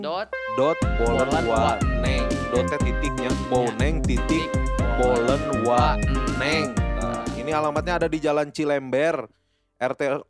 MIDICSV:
0, 0, Header, 1, 5, 480
1, 0, Start_track
1, 0, Tempo, 495868
1, 794, Time_signature, 4, 2, 24, 8
1, 9325, End_track
2, 0, Start_track
2, 0, Title_t, "Analog synth lead"
2, 0, Program_c, 0, 81
2, 316, Note_on_c, 0, 72, 94
2, 795, Note_on_c, 0, 77, 115
2, 810, Note_off_c, 0, 72, 0
2, 1755, Note_on_c, 0, 75, 98
2, 1770, Note_off_c, 0, 77, 0
2, 1992, Note_off_c, 0, 75, 0
2, 1998, Note_on_c, 0, 74, 101
2, 2475, Note_on_c, 0, 72, 89
2, 2489, Note_off_c, 0, 74, 0
2, 3434, Note_off_c, 0, 72, 0
2, 4153, Note_on_c, 0, 72, 99
2, 4633, Note_on_c, 0, 77, 113
2, 4648, Note_off_c, 0, 72, 0
2, 5113, Note_on_c, 0, 75, 102
2, 5127, Note_off_c, 0, 77, 0
2, 5348, Note_off_c, 0, 75, 0
2, 5354, Note_on_c, 0, 75, 114
2, 6072, Note_on_c, 0, 77, 100
2, 6087, Note_off_c, 0, 75, 0
2, 6312, Note_on_c, 0, 75, 93
2, 6326, Note_off_c, 0, 77, 0
2, 6546, Note_off_c, 0, 75, 0
2, 6551, Note_on_c, 0, 74, 93
2, 7954, Note_off_c, 0, 74, 0
2, 9325, End_track
3, 0, Start_track
3, 0, Title_t, "Grand piano"
3, 0, Program_c, 1, 0
3, 792, Note_on_c, 1, 65, 66
3, 793, Note_on_c, 1, 60, 74
3, 793, Note_on_c, 1, 68, 68
3, 793, Note_on_c, 1, 72, 80
3, 1012, Note_off_c, 1, 65, 0
3, 1012, Note_off_c, 1, 68, 0
3, 1013, Note_off_c, 1, 60, 0
3, 1013, Note_off_c, 1, 72, 0
3, 1153, Note_on_c, 1, 68, 65
3, 1154, Note_on_c, 1, 60, 68
3, 1154, Note_on_c, 1, 65, 66
3, 1154, Note_on_c, 1, 72, 77
3, 1738, Note_off_c, 1, 68, 0
3, 1739, Note_off_c, 1, 60, 0
3, 1739, Note_off_c, 1, 65, 0
3, 1739, Note_off_c, 1, 72, 0
3, 2115, Note_on_c, 1, 60, 75
3, 2115, Note_on_c, 1, 68, 65
3, 2115, Note_on_c, 1, 72, 82
3, 2116, Note_on_c, 1, 65, 67
3, 2480, Note_off_c, 1, 60, 0
3, 2480, Note_off_c, 1, 65, 0
3, 2480, Note_off_c, 1, 68, 0
3, 2480, Note_off_c, 1, 72, 0
3, 2714, Note_on_c, 1, 60, 72
3, 2714, Note_on_c, 1, 63, 67
3, 2714, Note_on_c, 1, 67, 66
3, 2714, Note_on_c, 1, 72, 80
3, 2933, Note_off_c, 1, 60, 0
3, 2933, Note_off_c, 1, 63, 0
3, 2933, Note_off_c, 1, 67, 0
3, 2933, Note_off_c, 1, 72, 0
3, 3073, Note_on_c, 1, 60, 84
3, 3074, Note_on_c, 1, 63, 77
3, 3074, Note_on_c, 1, 67, 80
3, 3074, Note_on_c, 1, 72, 95
3, 3658, Note_off_c, 1, 60, 0
3, 3659, Note_off_c, 1, 63, 0
3, 3659, Note_off_c, 1, 67, 0
3, 3659, Note_off_c, 1, 72, 0
3, 4035, Note_on_c, 1, 60, 73
3, 4035, Note_on_c, 1, 63, 69
3, 4035, Note_on_c, 1, 67, 67
3, 4036, Note_on_c, 1, 72, 81
3, 4400, Note_off_c, 1, 60, 0
3, 4400, Note_off_c, 1, 63, 0
3, 4400, Note_off_c, 1, 67, 0
3, 4400, Note_off_c, 1, 72, 0
3, 4634, Note_on_c, 1, 60, 75
3, 4634, Note_on_c, 1, 63, 66
3, 4634, Note_on_c, 1, 68, 65
3, 4634, Note_on_c, 1, 72, 80
3, 4853, Note_off_c, 1, 60, 0
3, 4853, Note_off_c, 1, 63, 0
3, 4853, Note_off_c, 1, 68, 0
3, 4853, Note_off_c, 1, 72, 0
3, 4995, Note_on_c, 1, 60, 71
3, 4995, Note_on_c, 1, 68, 66
3, 4995, Note_on_c, 1, 74, 80
3, 4996, Note_on_c, 1, 63, 67
3, 5579, Note_off_c, 1, 60, 0
3, 5579, Note_off_c, 1, 63, 0
3, 5579, Note_off_c, 1, 68, 0
3, 5579, Note_off_c, 1, 74, 0
3, 5953, Note_on_c, 1, 60, 75
3, 5954, Note_on_c, 1, 63, 68
3, 5954, Note_on_c, 1, 72, 81
3, 5955, Note_on_c, 1, 68, 69
3, 6319, Note_off_c, 1, 60, 0
3, 6319, Note_off_c, 1, 63, 0
3, 6319, Note_off_c, 1, 72, 0
3, 6320, Note_off_c, 1, 68, 0
3, 6553, Note_on_c, 1, 65, 69
3, 6554, Note_on_c, 1, 58, 74
3, 6554, Note_on_c, 1, 62, 68
3, 6554, Note_on_c, 1, 70, 81
3, 6773, Note_off_c, 1, 58, 0
3, 6773, Note_off_c, 1, 62, 0
3, 6773, Note_off_c, 1, 65, 0
3, 6773, Note_off_c, 1, 70, 0
3, 6912, Note_on_c, 1, 58, 72
3, 6912, Note_on_c, 1, 62, 66
3, 6913, Note_on_c, 1, 65, 66
3, 6913, Note_on_c, 1, 70, 77
3, 7498, Note_off_c, 1, 58, 0
3, 7498, Note_off_c, 1, 62, 0
3, 7498, Note_off_c, 1, 65, 0
3, 7498, Note_off_c, 1, 70, 0
3, 7872, Note_on_c, 1, 65, 78
3, 7872, Note_on_c, 1, 70, 96
3, 7873, Note_on_c, 1, 58, 85
3, 7873, Note_on_c, 1, 62, 79
3, 8238, Note_off_c, 1, 65, 0
3, 8238, Note_off_c, 1, 70, 0
3, 8239, Note_off_c, 1, 58, 0
3, 8239, Note_off_c, 1, 62, 0
3, 9325, End_track
4, 0, Start_track
4, 0, Title_t, "Fretless electric bass"
4, 0, Program_c, 2, 35
4, 794, Note_on_c, 2, 29, 104
4, 895, Note_off_c, 2, 29, 0
4, 1034, Note_on_c, 2, 41, 92
4, 1135, Note_off_c, 2, 41, 0
4, 1273, Note_on_c, 2, 29, 99
4, 1374, Note_off_c, 2, 29, 0
4, 1513, Note_on_c, 2, 41, 89
4, 1614, Note_off_c, 2, 41, 0
4, 1755, Note_on_c, 2, 29, 98
4, 1856, Note_off_c, 2, 29, 0
4, 1873, Note_on_c, 2, 41, 91
4, 1975, Note_off_c, 2, 41, 0
4, 1993, Note_on_c, 2, 29, 88
4, 2095, Note_off_c, 2, 29, 0
4, 2234, Note_on_c, 2, 29, 91
4, 2335, Note_off_c, 2, 29, 0
4, 2473, Note_on_c, 2, 41, 95
4, 2574, Note_off_c, 2, 41, 0
4, 2713, Note_on_c, 2, 36, 105
4, 2815, Note_off_c, 2, 36, 0
4, 2952, Note_on_c, 2, 48, 91
4, 3054, Note_off_c, 2, 48, 0
4, 3191, Note_on_c, 2, 36, 93
4, 3294, Note_off_c, 2, 36, 0
4, 3433, Note_on_c, 2, 48, 94
4, 3534, Note_off_c, 2, 48, 0
4, 3674, Note_on_c, 2, 36, 104
4, 3775, Note_off_c, 2, 36, 0
4, 3792, Note_on_c, 2, 48, 98
4, 3894, Note_off_c, 2, 48, 0
4, 3914, Note_on_c, 2, 36, 91
4, 4015, Note_off_c, 2, 36, 0
4, 4153, Note_on_c, 2, 36, 103
4, 4254, Note_off_c, 2, 36, 0
4, 4393, Note_on_c, 2, 48, 97
4, 4495, Note_off_c, 2, 48, 0
4, 4633, Note_on_c, 2, 32, 104
4, 4734, Note_off_c, 2, 32, 0
4, 4873, Note_on_c, 2, 44, 93
4, 4975, Note_off_c, 2, 44, 0
4, 5114, Note_on_c, 2, 32, 90
4, 5215, Note_off_c, 2, 32, 0
4, 5353, Note_on_c, 2, 44, 98
4, 5455, Note_off_c, 2, 44, 0
4, 5594, Note_on_c, 2, 32, 104
4, 5695, Note_off_c, 2, 32, 0
4, 5713, Note_on_c, 2, 44, 90
4, 5814, Note_off_c, 2, 44, 0
4, 5833, Note_on_c, 2, 32, 87
4, 5935, Note_off_c, 2, 32, 0
4, 6073, Note_on_c, 2, 32, 95
4, 6175, Note_off_c, 2, 32, 0
4, 6313, Note_on_c, 2, 44, 97
4, 6415, Note_off_c, 2, 44, 0
4, 6553, Note_on_c, 2, 34, 103
4, 6655, Note_off_c, 2, 34, 0
4, 6793, Note_on_c, 2, 46, 93
4, 6894, Note_off_c, 2, 46, 0
4, 7032, Note_on_c, 2, 34, 101
4, 7134, Note_off_c, 2, 34, 0
4, 7273, Note_on_c, 2, 46, 94
4, 7375, Note_off_c, 2, 46, 0
4, 7515, Note_on_c, 2, 34, 94
4, 7616, Note_off_c, 2, 34, 0
4, 7633, Note_on_c, 2, 46, 93
4, 7735, Note_off_c, 2, 46, 0
4, 7754, Note_on_c, 2, 34, 96
4, 7855, Note_off_c, 2, 34, 0
4, 7993, Note_on_c, 2, 34, 98
4, 8094, Note_off_c, 2, 34, 0
4, 8233, Note_on_c, 2, 46, 97
4, 8334, Note_off_c, 2, 46, 0
4, 9325, End_track
5, 0, Start_track
5, 0, Title_t, "Drums"
5, 793, Note_on_c, 9, 36, 102
5, 794, Note_on_c, 9, 42, 78
5, 890, Note_off_c, 9, 36, 0
5, 891, Note_off_c, 9, 42, 0
5, 1030, Note_on_c, 9, 42, 74
5, 1127, Note_off_c, 9, 42, 0
5, 1154, Note_on_c, 9, 42, 54
5, 1251, Note_off_c, 9, 42, 0
5, 1272, Note_on_c, 9, 42, 68
5, 1273, Note_on_c, 9, 38, 110
5, 1369, Note_off_c, 9, 42, 0
5, 1370, Note_off_c, 9, 38, 0
5, 1513, Note_on_c, 9, 42, 68
5, 1610, Note_off_c, 9, 42, 0
5, 1633, Note_on_c, 9, 42, 50
5, 1730, Note_off_c, 9, 42, 0
5, 1754, Note_on_c, 9, 36, 89
5, 1754, Note_on_c, 9, 42, 71
5, 1850, Note_off_c, 9, 42, 0
5, 1851, Note_off_c, 9, 36, 0
5, 1993, Note_on_c, 9, 42, 73
5, 1994, Note_on_c, 9, 36, 81
5, 2090, Note_off_c, 9, 36, 0
5, 2090, Note_off_c, 9, 42, 0
5, 2111, Note_on_c, 9, 42, 51
5, 2208, Note_off_c, 9, 42, 0
5, 2232, Note_on_c, 9, 38, 113
5, 2235, Note_on_c, 9, 42, 69
5, 2329, Note_off_c, 9, 38, 0
5, 2331, Note_off_c, 9, 42, 0
5, 2474, Note_on_c, 9, 42, 64
5, 2570, Note_off_c, 9, 42, 0
5, 2593, Note_on_c, 9, 42, 50
5, 2690, Note_off_c, 9, 42, 0
5, 2713, Note_on_c, 9, 36, 98
5, 2713, Note_on_c, 9, 42, 77
5, 2810, Note_off_c, 9, 36, 0
5, 2810, Note_off_c, 9, 42, 0
5, 2951, Note_on_c, 9, 42, 71
5, 3047, Note_off_c, 9, 42, 0
5, 3076, Note_on_c, 9, 42, 53
5, 3172, Note_off_c, 9, 42, 0
5, 3193, Note_on_c, 9, 42, 66
5, 3194, Note_on_c, 9, 38, 107
5, 3290, Note_off_c, 9, 42, 0
5, 3291, Note_off_c, 9, 38, 0
5, 3436, Note_on_c, 9, 42, 68
5, 3533, Note_off_c, 9, 42, 0
5, 3554, Note_on_c, 9, 42, 49
5, 3651, Note_off_c, 9, 42, 0
5, 3674, Note_on_c, 9, 36, 90
5, 3674, Note_on_c, 9, 42, 72
5, 3770, Note_off_c, 9, 42, 0
5, 3771, Note_off_c, 9, 36, 0
5, 3914, Note_on_c, 9, 36, 84
5, 3914, Note_on_c, 9, 42, 75
5, 4010, Note_off_c, 9, 42, 0
5, 4011, Note_off_c, 9, 36, 0
5, 4031, Note_on_c, 9, 42, 52
5, 4127, Note_off_c, 9, 42, 0
5, 4153, Note_on_c, 9, 38, 115
5, 4156, Note_on_c, 9, 42, 70
5, 4250, Note_off_c, 9, 38, 0
5, 4253, Note_off_c, 9, 42, 0
5, 4392, Note_on_c, 9, 36, 87
5, 4395, Note_on_c, 9, 42, 65
5, 4489, Note_off_c, 9, 36, 0
5, 4491, Note_off_c, 9, 42, 0
5, 4513, Note_on_c, 9, 42, 51
5, 4610, Note_off_c, 9, 42, 0
5, 4633, Note_on_c, 9, 36, 103
5, 4633, Note_on_c, 9, 42, 77
5, 4729, Note_off_c, 9, 42, 0
5, 4730, Note_off_c, 9, 36, 0
5, 4870, Note_on_c, 9, 42, 74
5, 4967, Note_off_c, 9, 42, 0
5, 4995, Note_on_c, 9, 42, 54
5, 5091, Note_off_c, 9, 42, 0
5, 5112, Note_on_c, 9, 42, 68
5, 5113, Note_on_c, 9, 38, 112
5, 5209, Note_off_c, 9, 38, 0
5, 5209, Note_off_c, 9, 42, 0
5, 5353, Note_on_c, 9, 42, 70
5, 5450, Note_off_c, 9, 42, 0
5, 5473, Note_on_c, 9, 42, 49
5, 5570, Note_off_c, 9, 42, 0
5, 5593, Note_on_c, 9, 42, 76
5, 5594, Note_on_c, 9, 36, 86
5, 5690, Note_off_c, 9, 42, 0
5, 5691, Note_off_c, 9, 36, 0
5, 5833, Note_on_c, 9, 42, 74
5, 5834, Note_on_c, 9, 36, 82
5, 5930, Note_off_c, 9, 42, 0
5, 5931, Note_off_c, 9, 36, 0
5, 5950, Note_on_c, 9, 42, 54
5, 6047, Note_off_c, 9, 42, 0
5, 6073, Note_on_c, 9, 38, 117
5, 6075, Note_on_c, 9, 42, 71
5, 6169, Note_off_c, 9, 38, 0
5, 6172, Note_off_c, 9, 42, 0
5, 6313, Note_on_c, 9, 42, 66
5, 6410, Note_off_c, 9, 42, 0
5, 6433, Note_on_c, 9, 42, 52
5, 6530, Note_off_c, 9, 42, 0
5, 6553, Note_on_c, 9, 36, 99
5, 6553, Note_on_c, 9, 42, 78
5, 6650, Note_off_c, 9, 36, 0
5, 6650, Note_off_c, 9, 42, 0
5, 6790, Note_on_c, 9, 42, 73
5, 6887, Note_off_c, 9, 42, 0
5, 6914, Note_on_c, 9, 42, 54
5, 7011, Note_off_c, 9, 42, 0
5, 7032, Note_on_c, 9, 42, 66
5, 7033, Note_on_c, 9, 38, 115
5, 7129, Note_off_c, 9, 42, 0
5, 7130, Note_off_c, 9, 38, 0
5, 7274, Note_on_c, 9, 42, 68
5, 7371, Note_off_c, 9, 42, 0
5, 7395, Note_on_c, 9, 42, 51
5, 7491, Note_off_c, 9, 42, 0
5, 7514, Note_on_c, 9, 42, 76
5, 7515, Note_on_c, 9, 36, 88
5, 7611, Note_off_c, 9, 42, 0
5, 7612, Note_off_c, 9, 36, 0
5, 7753, Note_on_c, 9, 42, 75
5, 7754, Note_on_c, 9, 36, 83
5, 7850, Note_off_c, 9, 42, 0
5, 7851, Note_off_c, 9, 36, 0
5, 7871, Note_on_c, 9, 42, 52
5, 7968, Note_off_c, 9, 42, 0
5, 7993, Note_on_c, 9, 38, 115
5, 7996, Note_on_c, 9, 42, 72
5, 8090, Note_off_c, 9, 38, 0
5, 8093, Note_off_c, 9, 42, 0
5, 8233, Note_on_c, 9, 36, 89
5, 8234, Note_on_c, 9, 42, 66
5, 8330, Note_off_c, 9, 36, 0
5, 8331, Note_off_c, 9, 42, 0
5, 8354, Note_on_c, 9, 42, 50
5, 8451, Note_off_c, 9, 42, 0
5, 9325, End_track
0, 0, End_of_file